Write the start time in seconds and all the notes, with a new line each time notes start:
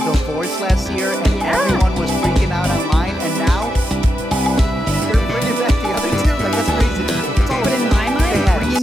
Already playing: A3 C4 D4 G4 A4 C5 D5 A5 D6
0.01 open hi-hat, high woodblock
0.14 kick, snare, closed hi-hat
0.42 A3 C4 D4 G4 E5, open hi-hat
0.57 closed hi-hat
0.69 C2 G3 C4 D4 E4 B4 E5 B5, kick, closed hi-hat
0.85 E2
0.98 open hi-hat
1.11 G3 C4 D4 E4 B4, closed hi-hat
1.25 kick, snare, closed hi-hat
1.40 closed hi-hat, high woodblock
1.53 muted slap bass stroke, open hi-hat
1.68 C2, closed hi-hat
1.80 kick, closed hi-hat
1.96 C2, closed hi-hat
2.08 open hi-hat, high woodblock
2.23 G1, closed hi-hat, high woodblock
2.36 kick, snare, closed hi-hat
2.63 G1 G3 C4 D4 E4 D5, open hi-hat
2.80 closed hi-hat
2.91 C2 G3 C4 D4 E4 B4, kick, closed hi-hat
3.07 E2
3.20 open hi-hat
3.34 G3 C4 D4 E4 B4, closed hi-hat
3.47 kick, snare, closed hi-hat
3.62 closed hi-hat, high woodblock
3.75 muted slap bass stroke, kick, open hi-hat
3.90 C2, closed hi-hat
4.03 kick, closed hi-hat
4.18 muted slap bass stroke, closed hi-hat
4.31 C2, open hi-hat, high woodblock
4.46 open hi-hat, high woodblock
4.58 E5, kick, snare, closed hi-hat
4.86 G1 G3 B3 D4 E4 D5 E5 E6, open hi-hat
5.01 G2, closed hi-hat
5.13 G2 G3 B3 D4 E4 B4 D5, kick, closed hi-hat, high bongo, cabasa
5.29 B2
5.41 open hi-hat, ride, high bongo, high conga, low conga, cabasa
5.56 G3 B3 D4 E4 B4, closed hi-hat, cabasa
5.69 D5, kick, snare, closed hi-hat, cabasa
5.84 closed hi-hat, high bongo, high woodblock
5.97 muted slap bass stroke, open hi-hat, ride, cabasa
6.12 G2, closed hi-hat, high bongo, high conga, low conga, cabasa
6.25 E5, kick, closed hi-hat, cabasa
6.39 G2, closed hi-hat
6.52 open hi-hat, ride, high bongo, cabasa, high woodblock
6.67 D2, closed hi-hat, cabasa, high woodblock
6.80 B4, kick, snare, closed hi-hat, high bongo, cabasa
6.96 high conga
7.08 E2 G3 B3 D4 E4 E5, open hi-hat, ride, cabasa
7.23 A4, closed hi-hat, high bongo, cabasa
7.35 G2 G3 B3 D4 E4 G4 B4, kick, closed hi-hat, cabasa
7.50 B2, high bongo
7.64 open hi-hat, ride, high conga, low conga, cabasa
7.78 G3 B3 D4 E4 B4, closed hi-hat, cabasa
7.91 kick, snare, closed hi-hat, high bongo, cabasa
8.07 closed hi-hat, high woodblock
8.19 muted slap bass stroke, kick, open hi-hat, ride, high bongo, cabasa
8.34 G2, closed hi-hat, high conga, low conga, cabasa
8.46 B4, kick, closed hi-hat, cabasa
8.61 D2, closed hi-hat, high bongo
8.74 ride, cabasa, high woodblock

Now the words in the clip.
divorced last year, and Yeah. everyone was freaking out online, and now they're bringing back the other two? Like that's crazy to me. It's all. But in my mind, bringing